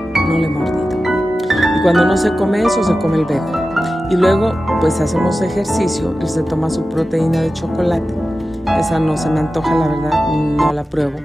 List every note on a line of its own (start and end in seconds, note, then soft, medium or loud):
0.00 0.12 A3 soft
0.00 0.11 C4 soft
0.00 0.12 E4 soft
0.00 0.12 D6 medium
0.00 0.15 D7 loud
0.15 0.58 A0 medium
0.15 0.58 A1 medium
0.15 1.01 C#6 medium
0.15 1.05 C#7 loud
0.59 1.01 F#3 soft
0.59 1.01 B3 soft
0.59 1.02 D#4 medium
1.05 1.47 F#3 soft
1.05 1.47 B3 soft
1.05 1.47 D#4 soft
1.05 1.48 B5 medium
1.05 1.48 F#6 medium
1.05 1.50 B6 medium
1.50 1.94 A0 medium
1.50 1.94 A1 medium
1.50 1.57 A6 loud
1.57 1.64 G#6 medium
1.63 1.94 A5 medium
1.63 1.95 A6 loud
1.95 2.38 F#3 soft
1.95 2.38 B3 soft
1.95 2.39 D#4 medium
1.95 2.61 F#5 medium
1.95 2.61 D#6 medium
1.95 2.65 F#6 loud
2.43 2.84 F#3 soft
2.43 2.84 B3 soft
2.43 2.84 D#4 soft
2.65 3.51 D5 medium
2.65 3.51 B5 medium
2.65 3.55 D6 medium
2.86 3.30 G#1 medium
2.86 3.30 G#2 soft
3.32 3.74 E3 soft
3.32 3.74 B3 soft
3.32 3.74 E4 soft
3.54 3.76 E5 medium
3.54 3.77 E6 medium
3.76 4.19 E3 soft
3.76 4.19 B3 soft
3.76 4.19 E4 soft
3.76 4.20 F5 medium
3.76 4.22 F6 medium
4.22 4.68 E1 soft
4.22 4.68 E2 medium
4.22 4.66 E5 medium
4.22 4.66 C6 medium
4.22 4.68 E6 medium
4.68 5.14 A3 soft
4.68 5.14 C4 soft
4.68 5.15 E4 soft
4.68 5.15 C5 medium
4.68 5.15 A5 medium
4.68 5.17 C6 medium
5.16 5.66 E1 soft
5.16 5.67 E2 soft
5.16 5.64 G#3 soft
5.16 5.64 B3 soft
5.16 5.65 E4 soft
5.16 5.64 B4 soft
5.16 5.65 G#5 medium
5.16 5.68 B5 medium
5.68 6.17 A0 soft
5.68 6.17 A1 soft
5.68 8.39 A4 soft
5.68 8.39 E5 soft
5.68 8.43 A5 medium
6.19 6.65 A3 soft
6.19 6.65 C4 soft
6.19 6.66 E4 soft
6.70 7.15 A3 soft
6.70 7.15 C4 soft
6.70 7.16 E4 soft
7.18 7.66 E1 soft
7.18 7.66 E2 soft
7.68 8.14 A3 soft
7.68 8.14 C4 soft
7.68 8.15 E4 soft
8.18 8.63 A3 soft
8.18 8.64 C4 soft
8.18 8.64 E4 soft
8.67 9.15 G#1 medium
8.67 9.62 E5 medium
8.67 9.64 G#5 medium
9.16 9.61 E3 soft
9.16 9.62 B3 soft
9.16 9.62 E4 soft
9.64 10.08 E3 soft
9.64 10.08 B3 soft
9.64 10.08 E4 soft
9.64 10.09 G#5 medium
9.64 10.12 B5 medium
10.12 10.58 A1 medium
10.12 10.56 E5 medium
10.12 10.58 A5 loud
10.59 10.71 E3 soft
10.59 10.71 C4 soft
10.59 10.71 E4 soft
10.59 10.71 A5 medium
10.59 10.71 C6 loud